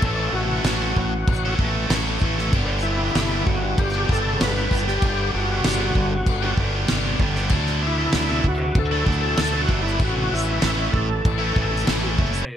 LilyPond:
<<
  \new Staff \with { instrumentName = "Tonewheel organ" } { \time 4/4 \key a \mixolydian \tempo 4 = 96 a'8 fis'2 r4. | r8 e'4 fis'8 g'8 a'8 b'8. g'16~ | g'8 fis'2 r4. | r8 e'4 fis'8 \tuplet 3/2 { a'8. r16 a'8 a'8 fis'8 e'8 } |
fis'8 e'4 a'4. r4 | }
  \new Staff \with { instrumentName = "Distorted electric guitar" } { \time 4/4 \key a \mixolydian <a, e a cis' a'>8 <e a cis' a'>16 <a cis' a'>16 <a, e a cis' a'>16 <a cis' a'>8. r16 <a cis' a'>16 <e a cis' a'>8 <a, e a cis' a'>16 <a cis' a'>16 <e a cis' a'>16 <a cis' a'>16 | <g, d g b d' g'>8 <g b d' g'>16 <g b d' g'>16 <g, d g b d' g'>16 <g b d' g'>8. r16 <g b d' g'>16 <g b d' g'>8 <g, d g b d' g'>16 <g b d' g'>16 <g b d' g'>16 <g b d' g'>16 | <g, d g b d' g'>8 <g b d' g'>16 <g b d' g'>16 <g, d g b d' g'>16 <g b d' g'>8. r16 <g b d' g'>16 <g b d' g'>8 <g, d g b d' g'>16 <g b d' g'>16 <g b d' g'>16 <g b d' g'>16 | <d a d' e'>8 <d a d' e'>16 <a d' e'>16 <d a d' e'>16 <a d' e'>8. r16 <a d' e'>16 <d a d' e'>8 <d a d' e'>16 <a d' e'>16 <d a d' e'>16 <a d' e'>16 |
<a, e a cis' e'>8 <e a cis' e'>16 <a cis' e'>16 <a, e a cis' e'>16 <a cis' e'>8. r16 <a cis' e'>16 <e a cis' e'>8 <a, e a cis' e'>16 <a cis' e'>16 <e a cis' e'>16 <a cis' e'>16 | }
  \new Staff \with { instrumentName = "Fingered electric bass" } { \clef bass \time 4/4 \key a \mixolydian a,,8 a,,8 a,,8 a,,8 a,,8 a,,8 a,,8 a,,8 | g,,4 g,,8 g,,8 g,,8 g,,8 g,,8 g,,8 | g,,8 g,,8 g,,8 g,,8 g,,8 g,,8 g,,8 g,,8 | d,4 d,8 d,8 d,8 d,8 d,8 g,,8 |
a,,8 a,,8 a,,8 a,,8 a,,8 a,,8 a,,8 fis,,8 | }
  \new DrumStaff \with { instrumentName = "Drums" } \drummode { \time 4/4 <cymc bd>4 <cymc sn>8 bd8 <cymc bd>8 bd8 <cymc sn>8 bd16 sn16 | <cymc bd>4 <cymc sn>8 bd8 <cymc bd>8 bd8 <cymc sn>8 bd16 sn16 | <cymc bd>4 <cymc sn>8 bd8 <cymc bd>8 bd8 <cymc sn>8 bd16 sn16 | <cymc bd>16 sn8. <cymc sn>8 bd8 <cymc bd>8 bd8 <cymc sn>8 bd8 |
<cymc bd>4 <cymc sn>8 bd8 <cymc bd>8 bd8 <cymc sn>8 bd8 | }
>>